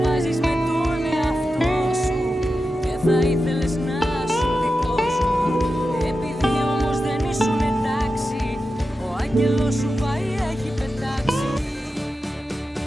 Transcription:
0, 0, Header, 1, 3, 480
1, 0, Start_track
1, 0, Tempo, 967742
1, 1750, Time_signature, 4, 2, 24, 8
1, 5745, End_track
2, 0, Start_track
2, 0, Title_t, "Clean electric guitar"
2, 0, Program_c, 0, 27
2, 0, Note_on_c, 0, 66, 91
2, 125, Note_off_c, 0, 66, 0
2, 125, Note_on_c, 0, 64, 91
2, 214, Note_off_c, 0, 64, 0
2, 216, Note_on_c, 0, 64, 78
2, 556, Note_off_c, 0, 64, 0
2, 558, Note_on_c, 0, 63, 85
2, 796, Note_off_c, 0, 63, 0
2, 798, Note_on_c, 0, 66, 82
2, 1494, Note_off_c, 0, 66, 0
2, 1995, Note_on_c, 0, 69, 93
2, 2129, Note_off_c, 0, 69, 0
2, 2131, Note_on_c, 0, 71, 98
2, 2466, Note_off_c, 0, 71, 0
2, 2472, Note_on_c, 0, 71, 110
2, 2968, Note_off_c, 0, 71, 0
2, 2968, Note_on_c, 0, 69, 110
2, 3192, Note_off_c, 0, 69, 0
2, 3194, Note_on_c, 0, 67, 81
2, 3673, Note_off_c, 0, 67, 0
2, 3675, Note_on_c, 0, 69, 79
2, 4373, Note_off_c, 0, 69, 0
2, 5599, Note_on_c, 0, 73, 96
2, 5745, Note_off_c, 0, 73, 0
2, 5745, End_track
3, 0, Start_track
3, 0, Title_t, "Synth keys"
3, 0, Program_c, 1, 88
3, 0, Control_c, 1, 64, 127
3, 0, Note_on_c, 1, 47, 76
3, 0, Note_on_c, 1, 59, 68
3, 0, Note_on_c, 1, 61, 70
3, 0, Note_on_c, 1, 69, 86
3, 0, Note_on_c, 1, 75, 66
3, 473, Note_off_c, 1, 47, 0
3, 475, Note_off_c, 1, 59, 0
3, 477, Note_off_c, 1, 61, 0
3, 479, Note_off_c, 1, 75, 0
3, 497, Note_off_c, 1, 69, 0
3, 783, Note_on_c, 1, 47, 74
3, 788, Note_on_c, 1, 59, 68
3, 791, Note_on_c, 1, 61, 63
3, 795, Note_on_c, 1, 63, 66
3, 801, Note_on_c, 1, 69, 76
3, 1432, Note_off_c, 1, 47, 0
3, 1435, Note_off_c, 1, 59, 0
3, 1437, Note_off_c, 1, 61, 0
3, 1439, Note_off_c, 1, 63, 0
3, 1441, Note_off_c, 1, 69, 0
3, 1503, Note_on_c, 1, 52, 99
3, 1507, Note_on_c, 1, 59, 89
3, 1511, Note_on_c, 1, 63, 92
3, 1515, Note_on_c, 1, 66, 87
3, 1517, Control_c, 1, 64, 0
3, 1519, Note_on_c, 1, 68, 104
3, 1611, Control_c, 1, 64, 127
3, 2282, Note_off_c, 1, 52, 0
3, 2284, Note_off_c, 1, 59, 0
3, 2286, Note_off_c, 1, 63, 0
3, 2288, Note_off_c, 1, 66, 0
3, 2290, Note_off_c, 1, 68, 0
3, 2703, Note_on_c, 1, 52, 68
3, 2708, Note_on_c, 1, 59, 67
3, 2712, Note_on_c, 1, 63, 65
3, 2717, Note_on_c, 1, 66, 63
3, 2720, Note_on_c, 1, 69, 66
3, 2752, Note_off_c, 1, 69, 0
3, 2753, Note_on_c, 1, 71, 77
3, 3184, Note_on_c, 1, 46, 68
3, 3187, Note_off_c, 1, 52, 0
3, 3188, Note_on_c, 1, 58, 70
3, 3189, Note_off_c, 1, 59, 0
3, 3191, Note_off_c, 1, 63, 0
3, 3191, Note_on_c, 1, 60, 69
3, 3194, Note_off_c, 1, 66, 0
3, 3196, Control_c, 1, 64, 0
3, 3197, Note_on_c, 1, 62, 64
3, 3201, Note_on_c, 1, 69, 84
3, 3211, Note_off_c, 1, 71, 0
3, 3273, Control_c, 1, 64, 127
3, 3586, Note_off_c, 1, 46, 0
3, 3588, Note_off_c, 1, 58, 0
3, 3590, Note_off_c, 1, 60, 0
3, 3593, Note_off_c, 1, 62, 0
3, 3595, Note_off_c, 1, 69, 0
3, 3663, Note_on_c, 1, 45, 78
3, 3667, Note_on_c, 1, 57, 65
3, 3671, Note_on_c, 1, 59, 66
3, 3675, Note_on_c, 1, 61, 67
3, 3677, Control_c, 1, 64, 0
3, 3680, Note_on_c, 1, 80, 82
3, 3752, Control_c, 1, 64, 127
3, 4313, Note_off_c, 1, 45, 0
3, 4315, Note_off_c, 1, 57, 0
3, 4317, Note_off_c, 1, 59, 0
3, 4319, Note_off_c, 1, 61, 0
3, 4321, Note_off_c, 1, 80, 0
3, 4624, Note_on_c, 1, 45, 86
3, 4628, Note_on_c, 1, 57, 75
3, 4632, Note_on_c, 1, 59, 78
3, 4637, Note_on_c, 1, 61, 75
3, 4640, Note_on_c, 1, 69, 89
3, 5273, Note_off_c, 1, 45, 0
3, 5275, Note_off_c, 1, 57, 0
3, 5277, Note_off_c, 1, 59, 0
3, 5280, Note_off_c, 1, 61, 0
3, 5281, Note_off_c, 1, 69, 0
3, 5582, Note_on_c, 1, 49, 72
3, 5588, Note_on_c, 1, 56, 69
3, 5591, Note_on_c, 1, 63, 64
3, 5596, Control_c, 1, 64, 0
3, 5596, Note_on_c, 1, 64, 71
3, 5600, Note_on_c, 1, 71, 82
3, 5696, Control_c, 1, 64, 127
3, 5745, Note_off_c, 1, 49, 0
3, 5745, Note_off_c, 1, 56, 0
3, 5745, Note_off_c, 1, 63, 0
3, 5745, Note_off_c, 1, 64, 0
3, 5745, Note_off_c, 1, 71, 0
3, 5745, End_track
0, 0, End_of_file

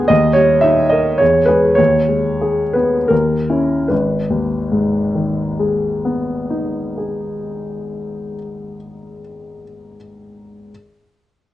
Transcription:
0, 0, Header, 1, 2, 480
1, 0, Start_track
1, 0, Key_signature, 5, "minor"
1, 0, Tempo, 558140
1, 89, Time_signature, 3, 2, 24, 8
1, 1534, Tempo, 630252
1, 2014, Tempo, 687285
1, 2494, Tempo, 791557
1, 3934, Tempo, 756620
1, 7776, End_track
2, 0, Start_track
2, 0, Title_t, "Grand piano"
2, 0, Program_c, 0, 0
2, 0, Control_c, 0, 64, 127
2, 0, Note_on_c, 0, 38, 53
2, 0, Note_on_c, 0, 56, 39
2, 0, Note_on_c, 0, 59, 46
2, 0, Note_on_c, 0, 65, 42
2, 0, Note_on_c, 0, 68, 49
2, 0, Note_on_c, 0, 71, 40
2, 0, Note_on_c, 0, 77, 71
2, 0, Note_on_c, 0, 79, 91
2, 0, Note_on_c, 0, 80, 77
2, 68, Note_on_c, 0, 75, 80
2, 83, Note_on_c, 0, 39, 56
2, 87, Note_off_c, 0, 59, 0
2, 106, Control_c, 0, 64, 0
2, 107, Note_off_c, 0, 56, 0
2, 107, Note_off_c, 0, 79, 0
2, 108, Note_off_c, 0, 68, 0
2, 110, Note_off_c, 0, 77, 0
2, 111, Note_off_c, 0, 65, 0
2, 111, Note_off_c, 0, 80, 0
2, 113, Note_off_c, 0, 71, 0
2, 114, Note_off_c, 0, 38, 0
2, 255, Control_c, 0, 64, 127
2, 286, Note_on_c, 0, 73, 69
2, 310, Note_on_c, 0, 55, 37
2, 311, Note_off_c, 0, 75, 0
2, 525, Note_on_c, 0, 76, 77
2, 540, Note_off_c, 0, 73, 0
2, 546, Note_on_c, 0, 63, 43
2, 694, Note_off_c, 0, 55, 0
2, 768, Note_on_c, 0, 75, 64
2, 779, Note_off_c, 0, 76, 0
2, 789, Note_on_c, 0, 70, 42
2, 933, Note_off_c, 0, 63, 0
2, 1005, Note_off_c, 0, 39, 0
2, 1014, Note_on_c, 0, 73, 66
2, 1023, Note_off_c, 0, 75, 0
2, 1033, Note_off_c, 0, 70, 0
2, 1034, Note_on_c, 0, 40, 49
2, 1056, Control_c, 0, 64, 0
2, 1198, Control_c, 0, 64, 127
2, 1251, Note_on_c, 0, 71, 67
2, 1271, Note_off_c, 0, 73, 0
2, 1276, Note_on_c, 0, 56, 42
2, 1277, Note_on_c, 0, 68, 44
2, 1504, Note_on_c, 0, 73, 70
2, 1506, Note_off_c, 0, 56, 0
2, 1506, Note_off_c, 0, 68, 0
2, 1518, Note_off_c, 0, 40, 0
2, 1519, Note_off_c, 0, 71, 0
2, 1528, Note_on_c, 0, 39, 47
2, 1548, Control_c, 0, 64, 0
2, 1675, Control_c, 0, 64, 127
2, 1759, Note_on_c, 0, 56, 34
2, 2013, Note_on_c, 0, 68, 39
2, 2149, Note_off_c, 0, 56, 0
2, 2235, Note_off_c, 0, 73, 0
2, 2237, Note_on_c, 0, 71, 50
2, 2253, Note_on_c, 0, 59, 33
2, 2393, Note_off_c, 0, 68, 0
2, 2464, Note_off_c, 0, 39, 0
2, 2478, Note_on_c, 0, 70, 54
2, 2489, Note_off_c, 0, 71, 0
2, 2494, Note_on_c, 0, 39, 44
2, 2496, Note_off_c, 0, 59, 0
2, 2511, Control_c, 0, 64, 0
2, 2641, Control_c, 0, 64, 127
2, 2732, Note_on_c, 0, 61, 32
2, 2733, Note_on_c, 0, 64, 36
2, 2954, Note_off_c, 0, 61, 0
2, 2954, Note_off_c, 0, 64, 0
2, 2963, Note_off_c, 0, 39, 0
2, 2965, Note_on_c, 0, 71, 46
2, 2971, Note_off_c, 0, 70, 0
2, 2979, Note_on_c, 0, 32, 42
2, 2994, Control_c, 0, 64, 0
2, 3144, Control_c, 0, 64, 127
2, 3220, Note_on_c, 0, 39, 37
2, 3474, Note_on_c, 0, 44, 38
2, 3737, Note_on_c, 0, 51, 33
2, 4009, Note_on_c, 0, 56, 35
2, 4298, Note_on_c, 0, 59, 36
2, 4587, Note_on_c, 0, 63, 32
2, 4887, Note_on_c, 0, 68, 26
2, 5755, Note_off_c, 0, 71, 0
2, 5769, Note_off_c, 0, 32, 0
2, 6022, Note_off_c, 0, 39, 0
2, 6287, Note_off_c, 0, 44, 0
2, 6562, Note_off_c, 0, 51, 0
2, 6778, Note_off_c, 0, 56, 0
2, 6778, Note_off_c, 0, 59, 0
2, 6778, Note_off_c, 0, 63, 0
2, 6779, Note_off_c, 0, 68, 0
2, 7255, Control_c, 0, 64, 0
2, 7776, End_track
0, 0, End_of_file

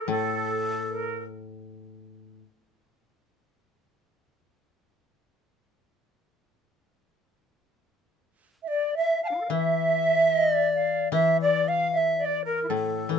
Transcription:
0, 0, Header, 1, 4, 480
1, 0, Start_track
1, 0, Tempo, 768246
1, 66, Time_signature, 4, 2, 24, 8
1, 3425, Tempo, 806452
1, 6785, Tempo, 786370
1, 8039, End_track
2, 0, Start_track
2, 0, Title_t, "Shakuhachi"
2, 0, Program_c, 0, 77
2, 0, Note_on_c, 0, 69, 92
2, 67, Note_off_c, 0, 69, 0
2, 71, Note_on_c, 0, 69, 81
2, 769, Note_off_c, 0, 69, 0
2, 5340, Note_on_c, 0, 74, 70
2, 5490, Note_off_c, 0, 74, 0
2, 5504, Note_on_c, 0, 76, 75
2, 5653, Note_off_c, 0, 76, 0
2, 5664, Note_on_c, 0, 81, 64
2, 5684, Note_on_c, 0, 77, 69
2, 5690, Note_off_c, 0, 81, 0
2, 5821, Note_on_c, 0, 76, 95
2, 5830, Note_off_c, 0, 77, 0
2, 6315, Note_off_c, 0, 76, 0
2, 6315, Note_on_c, 0, 75, 95
2, 6440, Note_off_c, 0, 75, 0
2, 6440, Note_on_c, 0, 74, 95
2, 6780, Note_off_c, 0, 74, 0
2, 6784, Note_on_c, 0, 76, 80
2, 6935, Note_off_c, 0, 76, 0
2, 6962, Note_on_c, 0, 74, 76
2, 7125, Note_on_c, 0, 77, 77
2, 7134, Note_off_c, 0, 74, 0
2, 7281, Note_off_c, 0, 77, 0
2, 7281, Note_on_c, 0, 77, 78
2, 7301, Note_on_c, 0, 76, 85
2, 7307, Note_off_c, 0, 77, 0
2, 7444, Note_off_c, 0, 76, 0
2, 7444, Note_on_c, 0, 76, 71
2, 7472, Note_on_c, 0, 74, 77
2, 7478, Note_off_c, 0, 76, 0
2, 7592, Note_off_c, 0, 74, 0
2, 7596, Note_on_c, 0, 70, 60
2, 7741, Note_off_c, 0, 70, 0
2, 7767, Note_on_c, 0, 69, 75
2, 8039, Note_off_c, 0, 69, 0
2, 8039, End_track
3, 0, Start_track
3, 0, Title_t, "Flute"
3, 0, Program_c, 1, 73
3, 63, Note_on_c, 1, 69, 69
3, 363, Note_off_c, 1, 69, 0
3, 552, Note_on_c, 1, 70, 54
3, 775, Note_off_c, 1, 70, 0
3, 5296, Note_on_c, 1, 76, 51
3, 5327, Note_on_c, 1, 74, 68
3, 5336, Note_off_c, 1, 76, 0
3, 5483, Note_off_c, 1, 74, 0
3, 5487, Note_on_c, 1, 76, 63
3, 5644, Note_off_c, 1, 76, 0
3, 5652, Note_on_c, 1, 77, 71
3, 5700, Note_off_c, 1, 77, 0
3, 5704, Note_on_c, 1, 62, 33
3, 5721, Note_off_c, 1, 62, 0
3, 5725, Note_on_c, 1, 64, 35
3, 5734, Note_on_c, 1, 65, 37
3, 5737, Note_off_c, 1, 64, 0
3, 5759, Note_off_c, 1, 65, 0
3, 5762, Note_on_c, 1, 69, 41
3, 5782, Note_off_c, 1, 69, 0
3, 5786, Note_on_c, 1, 70, 44
3, 5807, Note_off_c, 1, 70, 0
3, 5810, Note_on_c, 1, 74, 44
3, 5824, Note_off_c, 1, 74, 0
3, 5828, Note_on_c, 1, 76, 71
3, 6526, Note_off_c, 1, 76, 0
3, 6563, Note_on_c, 1, 77, 59
3, 6777, Note_off_c, 1, 77, 0
3, 6786, Note_on_c, 1, 76, 69
3, 6937, Note_off_c, 1, 76, 0
3, 6957, Note_on_c, 1, 74, 69
3, 7103, Note_off_c, 1, 74, 0
3, 7113, Note_on_c, 1, 77, 66
3, 7262, Note_off_c, 1, 77, 0
3, 7272, Note_on_c, 1, 76, 68
3, 7421, Note_off_c, 1, 76, 0
3, 7427, Note_on_c, 1, 74, 71
3, 7578, Note_off_c, 1, 74, 0
3, 7590, Note_on_c, 1, 70, 63
3, 7696, Note_off_c, 1, 70, 0
3, 7705, Note_on_c, 1, 64, 32
3, 7732, Note_off_c, 1, 64, 0
3, 7735, Note_on_c, 1, 69, 62
3, 7748, Note_off_c, 1, 69, 0
3, 8039, End_track
4, 0, Start_track
4, 0, Title_t, "Koto"
4, 0, Program_c, 2, 107
4, 49, Note_on_c, 2, 45, 51
4, 1500, Note_off_c, 2, 45, 0
4, 5816, Note_on_c, 2, 52, 47
4, 6773, Note_off_c, 2, 52, 0
4, 6780, Note_on_c, 2, 52, 53
4, 7745, Note_on_c, 2, 45, 48
4, 7977, Note_off_c, 2, 52, 0
4, 7984, Note_on_c, 2, 52, 42
4, 8039, Note_off_c, 2, 45, 0
4, 8039, Note_off_c, 2, 52, 0
4, 8039, End_track
0, 0, End_of_file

